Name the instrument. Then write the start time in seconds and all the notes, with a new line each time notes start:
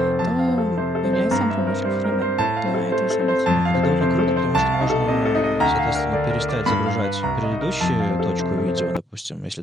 grand piano
Already playing: F1 F2 C3 C4 A4 F5 A5
0.00 C5
0.19 F2 A5
0.39 F5
0.48 C4
0.58 A4
0.77 C3 C5
0.95 A4
1.04 C4
1.13 C5
1.31 G2 A#5
1.50 E5
1.59 C4
1.67 A#4
1.85 G3 C5
2.04 A#4
2.12 C4
2.22 C5
2.38 A2 A5
2.57 F5
2.66 C4
2.74 A4
2.92 A3 C5
3.10 A4
3.20 C4
3.28 C5
3.46 F2 A5
3.65 F5
3.74 C4
3.83 A4
4.01 C3 C5
4.19 A4
4.27 C4
4.37 C5
4.55 C2 A5
4.72 F5
4.81 D#4
4.90 A4
5.08 C3 D#5
5.25 A4
5.35 D#4
5.44 D#5
5.60 D2 A#5
5.79 F5
5.87 D4
5.95 A#4
6.13 D3 D5
6.30 A#4
6.40 D4
6.49 D5
6.66 G2 B5
6.86 F5
7.04 B4
7.23 C2 A#5
7.43 D#5
7.52 D#4
7.61 A#4
7.80 F2 A5
8.00 F5
8.10 C4
8.19 A4
8.39 C3 C5
8.58 A4
8.67 C4
8.78 C5